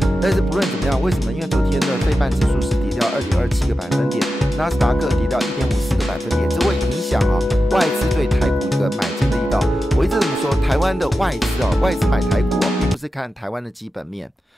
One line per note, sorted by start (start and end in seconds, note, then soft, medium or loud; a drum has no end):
0.00 0.18 F#1 loud
0.00 1.51 F#3 medium
0.00 0.02 C#4 medium
0.00 1.11 C#4 medium
0.00 0.02 D#4 medium
0.00 1.12 D#4 medium
0.00 2.43 G#4 medium
0.00 1.12 A#4 loud
0.00 kick loud
0.00 closed hi-hat medium
0.22 closed hi-hat medium
0.32 0.48 G#1 loud
0.32 kick medium
0.32 closed hi-hat medium
0.52 closed hi-hat medium
0.62 snare loud
0.62 closed hi-hat medium
0.82 0.90 F#1 loud
0.82 closed hi-hat medium
0.92 kick medium
0.92 closed hi-hat medium
1.12 1.20 A#1 medium
1.12 kick loud
1.12 closed hi-hat medium
1.22 closed hi-hat medium
1.41 closed hi-hat soft
1.51 1.76 G#1 loud
1.51 2.34 F#3 medium
1.51 2.34 C#4 medium
1.51 2.34 D#4 medium
1.51 2.34 A#4 medium
1.51 kick medium
1.51 closed hi-hat medium
1.72 closed hi-hat medium
1.82 snare loud
1.82 closed hi-hat medium
2.01 2.10 F#1 medium
2.01 kick medium
2.01 closed hi-hat medium
2.12 2.28 B1 medium
2.12 kick medium
2.12 closed hi-hat medium
2.31 2.40 C2 medium
2.31 closed hi-hat soft
2.41 2.66 C#2 loud
2.41 3.51 G#3 medium
2.41 3.51 C#4 medium
2.41 3.51 F4 medium
2.41 2.50 A#4 medium
2.41 kick loud
2.41 closed hi-hat medium
2.49 3.55 B4 medium
2.62 closed hi-hat medium
2.71 kick medium
2.71 closed hi-hat medium
2.91 2.96 F2 soft
2.91 closed hi-hat medium
3.01 snare loud
3.01 closed hi-hat medium
3.21 3.26 F2 soft
3.21 closed hi-hat medium
3.32 3.48 F2 medium
3.32 kick medium
3.32 closed hi-hat medium
3.51 kick medium
3.51 closed hi-hat medium
3.61 3.78 C#2 medium
3.61 closed hi-hat medium
3.81 closed hi-hat medium
3.90 4.08 C#3 loud
3.90 4.73 G#3 medium
3.90 4.74 C#4 medium
3.90 4.74 F4 medium
3.90 4.74 B4 medium
3.90 closed hi-hat medium
4.11 closed hi-hat medium
4.22 snare loud
4.22 closed hi-hat medium
4.41 4.50 C#3 loud
4.41 kick medium
4.41 closed hi-hat medium
4.52 closed hi-hat medium
4.71 4.80 C2 medium
4.71 closed hi-hat soft
4.80 4.98 C#2 loud
4.80 5.90 G#3 medium
4.80 5.91 C#4 medium
4.80 5.91 F4 medium
4.80 5.91 B4 medium
4.80 kick loud
4.80 closed hi-hat medium
5.01 closed hi-hat medium
5.11 5.28 D#2 medium
5.11 kick medium
5.11 closed hi-hat medium
5.31 closed hi-hat medium
5.41 snare medium
5.41 closed hi-hat medium
5.61 5.70 C#2 loud
5.61 closed hi-hat medium
5.71 kick medium
5.71 open hi-hat medium
5.91 6.00 F2 medium
5.91 kick loud
5.91 closed hi-hat medium
6.00 snare medium
6.00 closed hi-hat medium
6.20 closed hi-hat soft
6.30 6.56 D#2 medium
6.30 7.13 G#3 medium
6.30 7.13 C#4 medium
6.30 7.14 F4 medium
6.30 7.14 B4 loud
6.30 closed hi-hat medium
6.51 closed hi-hat medium
6.61 6.78 C#2 medium
6.61 snare loud
6.61 closed hi-hat medium
6.81 6.90 B1 medium
6.81 closed hi-hat medium
6.91 open hi-hat medium
7.11 7.20 C#2 medium
7.11 closed hi-hat soft
7.21 7.46 G#1 loud
7.21 7.64 G#3 medium
7.21 7.64 D#4 medium
7.21 7.64 F#4 medium
7.21 7.64 B4 loud
7.21 kick loud
7.21 closed hi-hat medium
7.41 closed hi-hat soft
7.50 7.68 G#1 loud
7.50 kick loud
7.50 closed hi-hat medium
7.71 8.40 G#3 medium
7.71 8.41 D#4 medium
7.71 8.42 F#4 medium
7.71 8.41 B4 loud
7.71 closed hi-hat medium
7.81 snare loud
7.81 closed hi-hat medium
8.01 8.10 B1 loud
8.01 closed hi-hat medium
8.11 kick medium
8.11 closed hi-hat medium
8.31 8.40 C#2 medium
8.31 kick loud
8.31 closed hi-hat medium
8.41 8.58 C#2 loud
8.41 9.24 G#3 medium
8.41 9.24 C#4 medium
8.41 9.24 F4 medium
8.41 9.24 B4 loud
8.41 closed hi-hat medium
8.61 closed hi-hat soft
8.72 8.88 C#3 loud
8.72 closed hi-hat medium
8.92 closed hi-hat medium
9.02 snare loud
9.02 closed hi-hat medium
9.22 9.30 C#3 medium
9.22 kick medium
9.22 closed hi-hat medium
9.31 9.59 G#3 medium
9.31 9.59 C#4 medium
9.31 9.59 F4 medium
9.31 9.59 B4 loud
9.31 closed hi-hat medium
9.51 9.60 G#1 medium
9.51 closed hi-hat soft
9.61 9.78 A1 loud
9.61 10.04 C#4 medium
9.61 10.04 E4 medium
9.61 10.04 G#4 medium
9.61 10.04 A4 medium
9.61 kick loud
9.61 closed hi-hat medium
9.82 closed hi-hat soft
9.91 10.08 C#2 medium
9.91 kick loud
9.91 closed hi-hat medium
10.11 11.11 C#4 medium
10.11 11.12 E4 medium
10.11 11.11 G#4 medium
10.11 11.12 A4 loud
10.11 closed hi-hat medium
10.21 snare loud
10.21 closed hi-hat medium
10.42 closed hi-hat medium
10.52 10.76 G#1 loud
10.52 kick medium
10.52 closed hi-hat medium
10.71 kick loud
10.71 closed hi-hat medium
10.82 closed hi-hat medium
11.02 11.06 A1 medium
11.02 closed hi-hat soft
11.12 11.28 A1 medium
11.12 kick medium
11.12 closed hi-hat medium
11.32 closed hi-hat medium
11.42 11.58 A1 medium
11.42 snare loud
11.42 closed hi-hat medium
11.62 kick medium
11.62 closed hi-hat medium
11.71 11.88 G1 medium
11.71 11.99 G#3 medium
11.71 11.99 C#4 medium
11.71 11.99 E4 medium
11.71 12.00 A4 loud
11.71 kick medium
11.71 closed hi-hat medium
11.92 closed hi-hat medium
12.01 12.26 G#1 loud
12.01 12.44 F#3 medium
12.01 12.44 B3 medium
12.01 12.44 D#4 medium
12.01 12.44 G#4 loud
12.01 kick loud
12.01 closed hi-hat medium
12.22 closed hi-hat soft
12.31 12.48 G#1 loud
12.31 kick loud
12.31 closed hi-hat medium
12.51 12.94 F#3 medium
12.51 12.94 B3 medium
12.51 12.94 D#4 medium
12.51 12.94 G#4 loud
12.51 closed hi-hat medium
12.61 snare loud
12.61 closed hi-hat medium
12.81 12.90 B1 medium
12.81 closed hi-hat medium
12.91 closed hi-hat medium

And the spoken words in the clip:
但是不论怎么样，为什么？因为昨天的费半指数是跌掉二点二七个百分点，纳斯达克跌掉一点五四个百分点，这会影响啊外资对台股一个买进的力道。我一直这么说，台湾的外资啊，外资买台股啊，并不是看台湾的基本面。